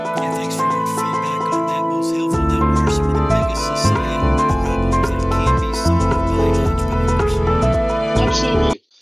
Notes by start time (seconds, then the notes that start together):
Already playing: E3 A3 B3 D4 E4 A4 E5
0.05 B4, shaker
0.15 A2 E3 C4 A4 G#5, shaker
0.26 A3
0.32 B4, shaker
0.44 shaker
0.59 C5, shaker
0.70 B4, shaker
0.75 B5
0.87 shaker
0.97 A4, shaker
1.13 C5, shaker
1.26 shaker
1.40 B4, shaker
1.52 E4, shaker
1.68 shaker
2.31 D2 D3 A3 C4 F4 A4, kick, shaker
2.49 shaker
2.60 D2 C5
2.76 C5, shaker
2.87 G#4, kick, cross-stick, shaker
3.03 shaker
3.14 A4 D5
3.29 A1 E5, shaker
3.41 E5, kick, shaker
3.57 B4, shaker
3.83 G#2 D3 A3 C4 F4 C5, shaker
3.95 B4, kick, cross-stick, shaker
4.11 shaker
4.21 C2 D3 A3 C4 A4
4.38 C5, shaker
4.48 F1 A3 C4 E4 F4 G#5, kick, shaker
4.65 B4, shaker
4.77 F1
4.92 C5, shaker
5.04 A4 B4, kick, cross-stick, shaker
5.19 E5, shaker
5.31 A4
5.46 C2 C5, shaker
5.57 kick, shaker
5.73 B4, shaker
5.85 F2 E4
5.99 F1 E3 A3 C4, shaker
6.11 B4, kick, cross-stick, shaker
6.27 shaker
6.37 E3 A3 C4 G#4
6.54 shaker
6.63 E1 D3 E3 A3 B3 E4 A4, kick, shaker
6.75 B3
6.81 shaker
6.92 E1 B4
7.08 B4, shaker
7.19 G#4, kick, cross-stick, shaker
7.35 shaker
7.40 D5
7.47 A4
7.61 B1 E5, shaker
7.73 E5, kick, shaker
7.89 B4, shaker
8.14 A1 D3 A3 B3 E4 B4, shaker
8.27 B4, kick, cross-stick, shaker
8.43 shaker
8.54 D1 D3 A3 B3 G#4
8.70 B4, shaker